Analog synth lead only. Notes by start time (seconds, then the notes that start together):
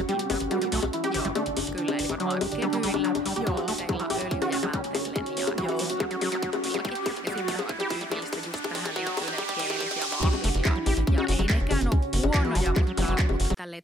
0.09 G4
0.51 F#4
0.93 E4
1.35 D4
1.78 D4
2.20 D4
2.52 D4
3.47 F#4
3.89 E4
4.31 C#4
4.73 C#4
5.16 C#4
5.58 F#4
5.90 F#4
6.85 G4
7.27 F#4
7.69 E4
8.11 D4
8.54 D4
8.96 F#4
9.28 G4
10.23 F#4
10.65 E4
11.07 C#4
11.50 C#4
11.92 C#4
12.34 F#4
12.66 F#4